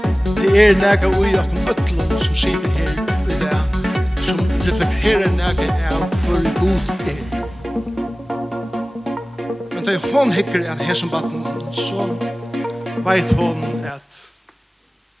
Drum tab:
CC |----------------|----------------|----------------|----------------|
RD |x---x---x---x---|x---x---x---x---|x---x---x---x---|x---x---x---x---|
HH |xxoxxxoxxxoxxxox|xxoxxxoxxxoxxxox|xxoxxxoxxxoxxxox|xxoxxxoxxxoxxxox|
SD |------------o---|------------o---|------------o---|--------oo-oo-oo|
BD |o---o---o-o-o---|o-o-o---o---o---|o---o---o-o-o---|o-o-o---o---o---|

CC |x---------------|----------------|----------------|----------------|
RD |----------------|----------------|----------------|----------------|
HH |----------------|----------------|----------------|----------------|
SD |----------------|----------------|----------------|----------------|
BD |----------------|----------------|----------------|----------------|